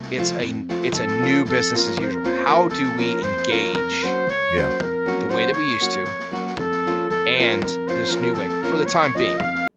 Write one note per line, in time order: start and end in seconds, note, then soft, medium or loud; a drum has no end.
0.00 0.40 C2 medium
0.00 0.36 A3 loud
0.00 0.36 A3 medium
0.00 snare soft
0.17 0.37 F3 medium
0.17 0.37 A3 medium
0.17 0.38 C4 medium
0.17 0.38 F4 medium
0.17 snare soft
0.29 snare soft
0.40 0.72 F2 medium
0.40 kick medium
0.40 snare soft
0.69 0.89 F3 medium
0.69 0.89 A3 medium
0.69 0.90 C4 medium
0.69 0.90 F4 medium
0.69 snare soft
0.81 snare soft
0.92 1.24 F2 medium
0.92 1.42 A4 medium
0.92 1.43 A4 medium
0.92 kick medium
1.07 snare soft
1.21 1.41 F3 medium
1.21 1.42 A#3 medium
1.21 1.42 C#4 medium
1.21 1.42 F4 medium
1.21 snare soft
1.45 1.76 F2 medium
1.45 1.79 A4 medium
1.45 snare soft
1.49 1.77 A4 loud
1.74 1.94 F3 medium
1.74 1.94 A#3 medium
1.74 1.94 C#4 medium
1.74 1.95 F4 medium
1.74 1.98 A#4 medium
1.74 1.99 A#4 medium
1.74 snare soft
1.86 snare soft
1.97 2.41 F2 medium
1.97 2.05 A#4 medium
1.97 2.06 A#4 medium
1.97 kick loud
2.03 2.13 C5 medium
2.03 2.14 C5 medium
2.11 2.27 A#4 medium
2.11 2.28 A#4 medium
2.23 2.43 F3 medium
2.23 2.44 A#3 medium
2.23 2.44 C#4 medium
2.23 2.44 F4 medium
2.23 2.49 C5 medium
2.23 2.51 C5 medium
2.23 snare soft
2.46 2.66 F3 medium
2.46 2.66 A#3 medium
2.46 2.67 C#4 medium
2.46 2.67 F4 medium
2.46 2.70 A#4 medium
2.46 snare soft
2.69 3.01 F2 medium
2.69 3.00 A4 medium
2.69 snare soft
2.83 snare soft
2.98 3.18 F3 medium
2.98 3.18 A#3 medium
2.98 3.19 C#4 medium
2.98 3.19 F4 medium
2.98 3.25 A#4 medium
2.98 3.24 A#4 medium
2.98 snare soft
3.21 3.53 F2 medium
3.21 3.52 C5 medium
3.21 snare soft
3.37 snare soft
3.50 3.71 F3 medium
3.50 3.71 A#3 medium
3.50 3.71 C#4 medium
3.50 3.72 F4 medium
3.50 3.75 A#4 medium
3.50 3.74 A#4 medium
3.50 snare soft
3.63 snare soft
3.73 4.05 F2 loud
3.73 4.05 A#4 medium
3.73 4.07 A#4 loud
3.73 kick loud
3.91 snare soft
4.03 4.24 F#3 medium
4.03 4.24 A#3 medium
4.03 4.24 C#4 medium
4.03 4.25 F#4 medium
4.03 4.31 C5 medium
4.03 4.31 C5 loud
4.03 snare soft
4.27 4.59 C#2 medium
4.27 4.59 C#5 medium
4.27 4.59 C#5 loud
4.27 snare soft
4.56 4.76 F#3 medium
4.56 4.77 A#3 medium
4.56 4.77 C#4 medium
4.56 4.77 F#4 medium
4.56 4.80 C5 medium
4.56 4.81 C5 loud
4.56 snare soft
4.69 snare soft
4.80 5.24 F2 medium
4.80 5.31 A#4 medium
4.80 5.32 A#4 loud
4.80 kick loud
5.06 5.26 F#3 medium
5.06 5.26 A#3 medium
5.06 5.26 C#4 medium
5.06 5.27 F#4 medium
5.06 snare soft
5.29 5.49 F#3 medium
5.29 5.49 A#3 medium
5.29 5.49 C#4 medium
5.29 5.49 F#4 medium
5.29 5.54 C5 medium
5.29 5.55 C5 medium
5.29 snare soft
5.52 5.84 C#2 medium
5.52 6.34 C#5 medium
5.52 6.35 C#5 medium
5.52 snare soft
5.67 snare soft
5.81 6.01 F#3 medium
5.81 6.01 A#3 medium
5.81 6.01 C#4 medium
5.81 6.02 F#4 medium
5.81 snare soft
6.04 6.36 F2 medium
6.04 snare soft
6.19 snare soft
6.31 6.53 F#3 medium
6.31 6.53 A#3 medium
6.31 6.53 C#4 medium
6.31 6.54 F#4 medium
6.31 snare soft
6.47 snare soft
6.57 6.89 F2 medium
6.57 7.07 A4 medium
6.57 7.08 A4 medium
6.57 kick medium
6.71 snare soft
6.86 7.06 F3 medium
6.86 7.07 A#3 medium
6.86 7.07 C#4 medium
6.86 7.07 F4 medium
6.86 snare soft
7.09 7.42 F2 medium
7.09 7.33 A4 medium
7.09 7.37 A4 loud
7.09 snare soft
7.32 7.40 C5 soft
7.32 7.41 C5 medium
7.38 7.58 F3 medium
7.38 7.59 A#3 medium
7.38 7.59 C#4 medium
7.38 7.59 F4 medium
7.38 7.62 A#4 medium
7.38 7.63 A#4 medium
7.38 snare soft
7.50 snare soft
7.62 8.06 F2 medium
7.62 7.89 A#4 medium
7.62 7.91 A#4 medium
7.62 kick medium
7.87 8.08 F3 medium
7.87 8.08 A#3 medium
7.87 8.09 C#4 medium
7.87 8.09 F4 medium
7.87 8.10 C5 medium
7.87 8.12 C5 medium
7.87 snare soft
8.09 8.31 F3 medium
8.09 8.31 A#3 medium
8.09 8.32 C#4 medium
8.09 8.31 F4 medium
8.09 8.16 A#4 medium
8.09 8.17 A#4 medium
8.09 snare soft
8.17 8.20 A#4 medium
8.17 8.23 A#4 medium
8.21 8.35 A#4 medium
8.21 8.36 A#4 medium
8.33 8.66 F2 medium
8.33 8.64 A4 medium
8.33 8.66 A4 medium
8.33 snare soft
8.48 snare soft
8.62 8.83 F3 medium
8.62 8.84 A#3 medium
8.62 8.84 C#4 medium
8.62 8.85 F4 medium
8.62 8.88 A#4 medium
8.62 8.87 A#4 medium
8.62 snare soft
8.85 9.19 F2 medium
8.85 9.16 C#5 medium
8.85 9.19 C#5 medium
8.85 snare soft
9.02 snare soft
9.15 9.36 F3 medium
9.15 9.36 A#3 medium
9.15 9.36 C#4 medium
9.15 9.37 F4 medium
9.15 9.42 D#5 medium
9.15 9.39 D#5 medium
9.15 snare soft
9.28 snare soft
9.38 9.68 F2 loud
9.38 9.68 F5 loud
9.38 kick medium
9.55 snare soft